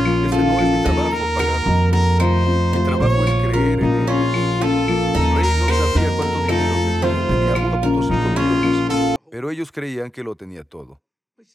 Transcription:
0.00 0.79 A#1 medium
0.00 0.31 C#4 medium
0.00 0.28 F4 medium
0.05 0.31 F3 medium
0.05 0.31 A#3 medium
0.05 0.31 C#4 medium
0.05 0.30 F4 medium
0.05 claves medium
0.31 0.58 A#3 soft
0.31 0.58 C#4 soft
0.31 0.58 F4 medium
0.31 0.84 F4 medium
0.31 1.14 A4 loud
0.58 1.11 F3 medium
0.58 1.12 A#3 medium
0.58 1.12 C#4 medium
0.58 1.12 F4 medium
0.58 claves medium
0.86 1.62 D#2 loud
0.86 1.38 D#4 medium
1.12 1.91 A#4 loud
1.12 muted nylon-string guitar stroke medium
1.39 1.65 A#3 soft
1.39 1.65 D#4 soft
1.39 1.65 F#4 medium
1.39 1.91 A#4 medium
1.39 claves medium
1.65 2.94 F2 loud
1.65 1.92 D#3 medium
1.65 1.92 A#3 medium
1.65 1.92 D#4 medium
1.65 1.91 F#4 medium
1.92 2.19 A#3 soft
1.92 2.19 D#4 soft
1.92 2.18 F#4 medium
1.92 2.19 A4 medium
1.92 2.17 A#4 loud
2.19 2.45 C3 medium
2.19 2.46 D#3 medium
2.19 2.46 A3 medium
2.19 2.46 C4 medium
2.19 2.72 D#4 medium
2.19 2.45 F4 medium
2.19 2.96 C5 loud
2.19 claves medium
2.46 2.72 A3 soft
2.46 2.73 C4 soft
2.46 2.72 F4 medium
2.72 3.26 C3 medium
2.72 3.26 D#3 medium
2.72 3.26 A3 medium
2.72 3.26 C4 medium
2.72 3.27 F4 medium
2.72 3.25 C5 medium
3.00 3.77 A#1 loud
3.00 3.50 C#5 loud
3.27 3.53 F4 medium
3.27 muted nylon-string guitar stroke medium
3.27 claves medium
3.53 3.80 A#3 soft
3.53 3.80 C#4 soft
3.53 3.79 F4 medium
3.53 4.06 A#4 medium
3.80 5.08 A#1 loud
3.80 4.06 F3 medium
3.80 4.07 A#3 medium
3.80 4.07 C#4 medium
3.80 4.10 D#4 medium
3.80 4.05 F4 medium
4.07 4.33 A#3 soft
4.07 4.60 C#4 medium
4.07 4.34 C#4 soft
4.07 4.33 F4 medium
4.07 4.64 F4 loud
4.33 4.60 F3 medium
4.33 4.60 A#3 medium
4.33 4.60 C#4 medium
4.33 4.58 F4 medium
4.33 claves medium
4.59 4.87 A#3 soft
4.59 4.87 C#4 soft
4.59 4.86 F4 soft
4.59 5.13 F4 medium
4.59 5.42 A4 loud
4.87 5.40 F3 medium
4.87 5.40 A#3 medium
4.87 5.41 C#4 medium
4.87 5.41 F4 medium
4.87 claves medium
5.15 5.91 D#2 medium
5.15 5.67 D#4 medium
5.41 5.71 A#4 loud
5.41 muted nylon-string guitar stroke medium
5.68 5.94 A#3 soft
5.68 5.94 D#4 medium
5.68 5.94 F#4 soft
5.68 6.20 A#4 medium
5.68 5.98 C5 loud
5.68 claves medium
5.94 7.22 F2 loud
5.94 6.20 D#3 medium
5.94 6.21 A#3 medium
5.94 6.21 D#4 medium
5.94 6.20 F#4 medium
5.94 6.50 A#4 loud
6.21 6.48 A#3 soft
6.21 6.48 D#4 soft
6.21 6.47 F#4 soft
6.21 6.48 A4 medium
6.47 6.74 C3 medium
6.47 6.74 D#3 medium
6.47 6.75 A3 medium
6.47 6.75 C4 medium
6.47 7.01 D#4 medium
6.47 6.73 F4 medium
6.47 7.05 A4 loud
6.47 claves medium
6.74 7.01 A3 soft
6.74 7.01 C4 soft
6.74 7.01 F4 medium
7.01 7.54 C3 medium
7.01 7.55 D#3 medium
7.01 7.55 A3 medium
7.01 7.55 C4 medium
7.01 7.83 F4 medium
7.01 7.55 F4 medium
7.01 7.54 C5 medium
7.29 8.05 A#1 medium
7.55 7.82 F4 medium
7.55 muted nylon-string guitar stroke medium
7.55 claves medium
7.82 8.08 A#3 soft
7.82 8.08 C#4 medium
7.82 8.08 F4 medium
7.82 8.35 A#4 medium
8.09 9.16 A#1 medium
8.09 8.35 F3 medium
8.09 8.35 A#3 medium
8.09 8.36 C#4 medium
8.09 8.38 D#4 medium
8.09 8.35 F4 medium
8.36 8.62 A#3 soft
8.36 8.88 C#4 medium
8.36 8.62 C#4 soft
8.36 8.62 F4 medium
8.36 8.89 F4 loud
8.62 8.88 F3 medium
8.62 8.89 A#3 medium
8.62 8.89 C#4 medium
8.62 8.87 F4 medium
8.62 claves medium
8.89 9.15 A#3 soft
8.89 9.16 C#4 soft
8.89 9.15 F4 medium
8.89 9.16 F4 medium
8.89 9.16 A4 loud

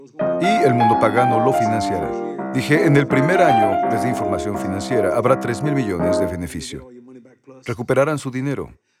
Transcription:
0.19 0.52 F2 medium
0.19 0.45 D#5 medium
0.44 0.81 F5 medium
0.57 0.82 F3 soft
0.57 0.82 G#3 soft
0.57 0.82 D#4 soft
0.80 1.18 G#5 loud
0.92 1.24 C2 medium
0.92 1.24 C3 medium
1.17 1.54 G5 medium
1.29 1.54 F3 soft
1.29 1.54 G#3 soft
1.29 1.54 D#4 medium
1.54 2.22 F5 medium
1.65 1.97 G2 medium
2.01 2.26 G3 soft
2.01 2.27 A#3 soft
2.01 2.27 F4 medium
2.38 2.70 C2 medium
2.74 2.99 G#3 medium
2.74 2.99 A#3 soft
2.74 2.99 C4 soft
2.74 2.99 E4 medium
3.10 3.42 F2 medium
3.10 3.42 F3 medium
3.10 3.33 D#5 medium
3.35 3.46 F5 medium
3.46 3.71 G#3 medium
3.46 3.72 D#4 medium
3.46 3.72 F4 medium
3.46 3.61 G5 loud
3.62 3.71 E5 medium
3.72 5.61 F5 medium
3.83 4.14 C2 medium
3.83 4.14 C3 medium
4.19 4.44 G#3 soft
4.19 4.44 D#4 soft
4.19 4.44 F4 medium
4.54 4.86 C2 medium
4.90 5.16 G#3 soft
4.90 5.16 D#4 soft
4.90 5.16 F4 medium
5.27 5.59 C2 medium
5.63 5.88 G#3 soft
5.63 5.89 D#4 soft
5.63 5.89 F4 medium
5.99 6.21 F2 medium
5.99 6.21 F3 medium
5.99 6.22 G#3 medium
5.99 6.22 D#4 medium

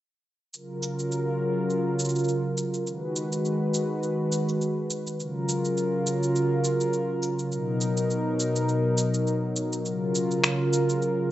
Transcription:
0.53 2.84 C#3 medium
0.53 2.84 F#3 medium
0.53 2.84 F4 medium
0.53 2.84 A#4 medium
0.53 shaker soft
0.83 shaker medium
0.99 shaker soft
1.12 shaker soft
1.70 shaker soft
1.99 shaker medium
2.05 shaker soft
2.09 shaker soft
2.16 shaker soft
2.19 shaker soft
2.24 shaker soft
2.28 shaker soft
2.57 shaker medium
2.74 shaker soft
2.86 5.16 D#3 medium
2.86 5.17 G#3 medium
2.86 5.16 F#4 medium
2.86 5.17 B4 medium
2.86 shaker soft
3.16 shaker medium
3.32 shaker soft
3.45 shaker soft
3.74 shaker medium
4.03 shaker soft
4.32 shaker medium
4.49 shaker soft
4.61 shaker soft
4.90 shaker medium
5.07 shaker soft
5.19 7.49 C#3 medium
5.19 7.50 F#3 medium
5.19 7.49 F4 medium
5.19 7.50 A#4 medium
5.19 shaker soft
5.49 shaker medium
5.65 shaker soft
5.77 shaker soft
6.07 shaker medium
6.23 shaker soft
6.36 shaker soft
6.64 shaker medium
6.81 shaker soft
6.93 shaker soft
7.22 shaker medium
7.39 shaker soft
7.52 9.83 B2 medium
7.52 11.32 F#3 medium
7.52 9.83 D#4 medium
7.52 9.82 A#4 medium
7.52 shaker soft
7.81 shaker medium
7.97 shaker soft
8.10 shaker soft
8.40 shaker medium
8.56 shaker soft
8.69 shaker soft
8.98 shaker medium
9.14 shaker soft
9.27 shaker soft
9.56 shaker medium
9.73 shaker soft
9.85 11.32 C#3 medium
9.85 11.32 F4 medium
9.85 11.32 A#4 medium
9.85 shaker soft
10.15 shaker medium
10.31 shaker soft
10.44 finger snap medium
10.44 shaker soft
10.73 shaker medium
10.89 shaker soft
11.02 shaker soft

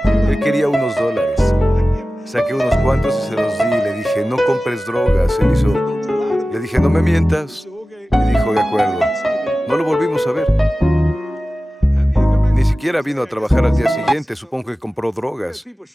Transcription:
0.04 0.31 F#1 loud
0.04 0.53 G#3 medium
0.04 0.53 A3 medium
0.04 0.53 E4 medium
0.04 0.40 D#5 medium
0.42 0.74 C#5 medium
0.73 0.95 E5 loud
0.97 1.18 D#5 medium
1.17 1.39 C#5 medium
1.38 1.92 F1 medium
1.38 2.69 G3 medium
1.38 2.69 A3 soft
1.38 2.69 D#4 medium
1.38 1.60 B4 medium
1.61 1.92 A4 medium
2.38 2.61 D5 medium
2.60 2.73 D#5 loud
2.71 2.99 E1 loud
2.71 3.70 D#3 medium
2.71 3.69 F#3 medium
2.71 3.70 G#3 soft
2.71 3.04 E5 loud
3.04 3.40 C#5 loud
3.37 3.62 D#5 loud
3.60 3.73 E5 loud
3.72 4.08 D#5 loud
4.05 4.41 C#5 loud
4.38 4.97 B4 loud
4.96 5.08 C#5 medium
5.06 5.26 E1 medium
5.06 5.28 B4 medium
5.29 5.42 A4 medium
5.41 5.69 B1 loud
5.41 6.40 D3 medium
5.41 6.40 A3 soft
5.41 6.40 C#4 medium
5.41 5.77 B4 medium
5.75 6.10 A4 medium
6.09 6.32 G#4 medium
6.30 7.28 F#4 medium
6.76 7.31 E2 medium
6.76 7.25 F#3 medium
6.76 7.26 G#3 soft
6.76 7.26 D4 medium
8.12 8.39 A1 medium
8.12 10.78 G#3 medium
8.12 10.78 B3 soft
8.12 10.78 C#4 medium
8.12 8.34 F#5 loud
8.35 8.58 E5 medium
8.57 8.80 G#5 loud
8.79 9.03 F#5 loud
9.01 9.25 E5 loud
9.25 9.48 D#5 loud
9.46 9.70 C#5 medium
9.70 9.93 B4 medium
9.92 10.15 A4 medium
10.15 10.38 B4 medium
10.37 10.60 C#5 medium
10.48 10.66 G#1 medium
10.59 12.24 D#5 medium
10.80 11.09 D#2 loud
10.80 11.30 F#3 medium
10.80 11.31 C#4 soft
10.80 11.31 F4 medium
11.82 12.10 C#2 medium
12.15 12.70 G#1 loud
12.15 12.65 F#3 medium
12.15 12.65 C4 soft
12.15 12.66 D#4 medium
13.50 13.78 C#2 loud
13.50 14.13 E3 medium
13.50 14.13 B3 medium
13.50 14.13 D#4 medium
13.85 14.08 E5 loud
14.08 14.13 G#5 loud

